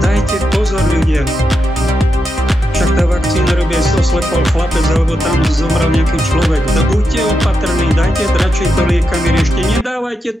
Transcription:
<<
  \new Staff \with { instrumentName = "Synth pluck" } { \time 4/4 \key c \minor \tempo 4 = 122 c'16 c'16 ees''16 c'16 r16 g'16 ees'16 g16 r8 ees'16 c''16 ees'16 g'16 ees'16 g16 | c'16 c'16 ees''16 c'16 r16 g'16 ees'16 g16 r8 ees'16 c''16 ees'16 g'16 ees'16 g16 | c'16 c'16 ees''16 c'16 r16 g'16 ees'16 g16 r8 ees'16 c''16 ees'16 g'16 ees'16 g16 | c'16 c'16 ees''16 c'16 r16 g'16 ees'16 g16 r8 ees'16 c''16 ees'16 g'16 ees'16 g16 |
c'16 c'16 ees''16 c'16 r16 g'16 ees'16 g16 r8 ees'16 c''16 ees'16 g'16 ees'16 g16 | }
  \new Staff \with { instrumentName = "Analog synth pad" } { \time 4/4 \key c \minor << { g'1~ | g'1~ | g'1 | c''1~ |
c''1 | } \\ { <c g c'>1~ | <c g c'>1~ | <c g c'>1~ | <c g c'>1~ |
<c g c'>1 | } >> }
  \new Staff \with { instrumentName = "Analog polysynth" } { \time 4/4 \key c \minor <ees ees'>8 r4 <ees ees'>8 r16 <c c'>4. r16 | <g g'>8 r4 <g g'>8 r16 <ees ees'>4. r16 | <g g'>8 r4 <ees ees'>8 r16 <d d'>4. r16 | <g g'>8 r4 <g g'>8 r16 <ees ees'>4. r16 |
<ees ees'>8 r4 <ees ees'>8 r16 <c c'>4. r16 | }
  \new Staff \with { instrumentName = "Detuned saw bass" } { \clef bass \time 4/4 \key c \minor r16 c,16 r16 c,16 r8 g,,16 c,16 r16 c,16 r16 c,16 r8 bes,,16 c,16 | r16 c,16 r16 c,16 r8 g,,16 c,16 r16 c,16 r16 c,16 r8 bes,,16 c,16 | r16 c,16 r16 c,16 r8 g,,16 c,16 r16 g,,16 r16 c,16 r8 c,16 c,16 | r16 c,16 r16 c,16 r8 g,,16 c,16 r16 c,16 r16 c,16 r8 bes,,16 c,16 |
r16 c,16 r16 c,16 r8 g,,16 c,16 r16 c,16 r16 c,16 r8 bes,,16 c,16 | }
  \new DrumStaff \with { instrumentName = "Drums" } \drummode { \time 4/4 <hh bd>16 <hh toml>16 hho16 hh16 <hc hh bd>16 hh16 <hho toml>16 hh16 <hh bd>16 hh16 hho16 <hh toml>16 <hc hh bd>16 hh16 hho16 hh16 | <hh bd toml>16 hh16 hho16 hh16 <hc hh bd>16 <hh toml>16 hho16 hh16 <hh bd>16 hh16 <hho toml>16 hh16 <hc hh bd>16 hh16 hho16 <hh toml>16 | <hh bd>16 hh16 hho16 hh16 <hc hh bd toml>16 hh16 hho16 hh16 <hh bd>16 <hh toml>16 hho16 hh16 <hc hh bd>16 hh16 <hho toml>16 hh16 | <hh bd>16 hh16 <hho toml>16 hh16 <hc hh bd>16 hh16 hho16 <hh toml>16 <hh bd>16 hh16 hho16 hh16 <hc hh bd toml>16 hh16 hho16 hh16 |
<hh bd>16 <hh toml>16 hho16 hh16 <hc hh bd>16 hh16 <hho toml>16 hh16 <hh bd>16 hh16 hho16 <hh toml>16 <hc hh bd>16 hh16 hho16 hh16 | }
>>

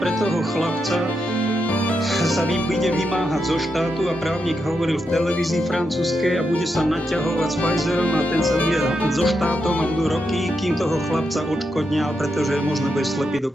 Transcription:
<<
  \new Staff \with { instrumentName = "Violin" } { \time 4/4 \key f \major \tempo 4 = 144 a'8 g'8 f'8 a'8 g'8 f'16 f'4~ f'16 | d''8 e''8 d''8 bes'8 d''8 c''8 bes'8 a'8 | a'4 g'2~ g'8 r8 | c''8 d''8 c''8 a'8 c''4. bes'8 |
a'8 g'8 f'8 a'8 g'8 f'16 f'4~ f'16 | \key g \minor c''8 d''8 c''8 a'8 c''8 bes'8 a'8 fis'8 | fis'4 g'2~ g'8 r8 | bes'1 | }
  \new Staff \with { instrumentName = "Grand piano" } { \time 4/4 \key f \major a,8 <c' a'>8 <f' a'>8 <c' a'>8 a,8 <c' a'>8 <f' a'>8 <c' a'>8 | g,8 <d' bes'>8 <g' bes'>8 <d' bes'>8 bes,,8 <d' bes'>8 <g' bes'>8 <d' bes'>8 | c,8 <c' g'>8 <e' g'>8 <c' g'>8 g,8 <c' g'>8 <e' g'>8 <c' g'>8 | f,8 <c' a'>8 <f' a'>8 <c' a'>8 c8 <c' a'>8 <f' a'>8 <c' a'>8 |
a,,8 <c' a'>8 <f' a'>8 <c' a'>8 a,,8 <c' a'>8 <f' a'>8 <c' a'>8 | \key g \minor c,8 <a a'>8 <ees' a'>8 <a a'>8 d,8 <bes g'>8 d,8 <c' fis'>8 | g,8 <bes g'>8 <d' g'>8 <bes g'>8 d8 <bes g'>8 <d' g'>8 <bes g'>8 | g,8 bes8 g'8 d'8 d8 bes8 g'8 d'8 | }
  \new Staff \with { instrumentName = "Viola" } { \time 4/4 \key f \major c'4 d'2 c'4 | bes4 c'4 bes4 d'4 | e'4 e'8 f'8 e'8 c'8 e'4 | r2 f'2 |
c'4 d'2 c'4 | \key g \minor ees'2 g4 a4 | bes4 d'8 ees'8 d'8 bes8 d'4 | d'1 | }
  \new Staff \with { instrumentName = "Cello" } { \time 4/4 \key f \major a4 c'4 c'4 a4 | bes4 bes4 g4 g8 f8 | e4 e2~ e8 r8 | r4 a4 r4 a4 |
r4 a4 r4 a4 | \key g \minor r4 a4 g4 fis4 | r4 bes4 r4 bes4 | g1 | }
>>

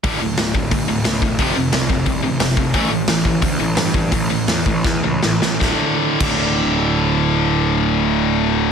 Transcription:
<<
  \new Staff \with { instrumentName = "Distorted electric guitar" } { \clef bass \time 4/4 \key d \minor \tempo 4 = 170 <d, a, d>8 <d, a,>8 <d, a,>8 <d, a,>8 <d, a,>8 <d, a,>8 <d, a,>8 <d, a,>8 | <f, c f>8 <f, c>8 <f, c>8 <f, c>8 <f, c>8 <f, c>8 <f, c>8 <f, c>8 | <a, e a>8 <a, e>8 <a, e>8 <a, e>8 <a, e>8 <a, e>8 <a, e>8 <a, e>8 | <a, e>8 <a, e>8 <a, e>8 <a, e>8 <a, e>8 <a, e>8 <a, e>8 <a, e>8 |
<d, a, d>8 r4 <d, a, d>2~ <d, a, d>8~ | <d, a, d>1 | }
  \new Staff \with { instrumentName = "Overdriven electric guitar" } { \clef bass \time 4/4 \key d \minor <d, a, d>8 <d, a,>8 <d, a,>8 <d, a,>8 <d, a,>8 <d, a,>8 <d, a,>8 <d, a,>8 | <f, c f>8 <f, c>8 <f, c>8 <f, c>8 <f, c>8 <f, c>8 <f, c>8 <f, c>8 | <a, e a>8 <a, e>8 <a, e>8 <a, e>8 <a, e>8 <a, e>8 <a, e>8 <a, e>8 | <a, e>8 <a, e>8 <a, e>8 <a, e>8 <a, e>8 <a, e>8 <a, e>8 <a, e>8 |
<d, a, d>8 r4 <d, a, d>2~ <d, a, d>8~ | <d, a, d>1 | }
  \new Staff \with { instrumentName = "Picked electric bass" } { \clef bass \time 4/4 \key d \minor d,,8 d,,8 d,,8 d,,8 g,,8 d,,8 cis,8 e,,8 | f,,8 f,,8 c,8 f,,8 c,8 a,,8 f,,8 f,,8 | a,,8 a,,8 a,,8 a,,8 d,8 a,,8 g,8 g,8 | a,,8 a,,8 e,8 a,,8 e,8 cis,8 a,,8 a,,8 |
d,,8 r4 d,,2~ d,,8~ | d,,1 | }
  \new DrumStaff \with { instrumentName = "Drums" } \drummode { \time 4/4 <hho bd>4 <hho sn>8 bd8 <hho bd>4 <hho sn>8 bd8 | <hho bd>4 <hho sn>8 bd8 <hho bd>4 <hho sn>8 bd8 | <hho bd>4 <hho sn>8 bd8 <hho bd>4 <hho sn>8 bd8 | <hho bd>4 <hho sn>8 bd8 <bd sn>4 sn8 sn8 |
<bd sn>4 r8 <cymc bd>8 r4 r4 | r4 r4 r4 r4 | }
>>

